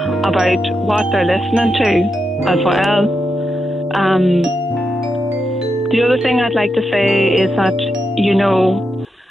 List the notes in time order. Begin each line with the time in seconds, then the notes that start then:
Already playing: D#5
0.05 G2 B3 D#4
0.11 F4 A#4
0.39 F5
0.98 G5
1.57 G5
1.85 F5
2.14 D#5
2.38 D3 C4 E4
2.42 F4 A4 C5
2.72 D5
4.44 F5
4.70 A#2 C4 D4
4.75 F4 A5
5.03 D5
5.32 C5
5.62 A4
6.21 A#4
7.02 A#2 C4 D4
7.07 F4 A4 C5
7.38 D5
7.66 D5
7.95 F5
8.49 A#2 C4 D4 F4 A4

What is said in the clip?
about what they're listening to as well. Um, the other thing I'd like to say is that you know,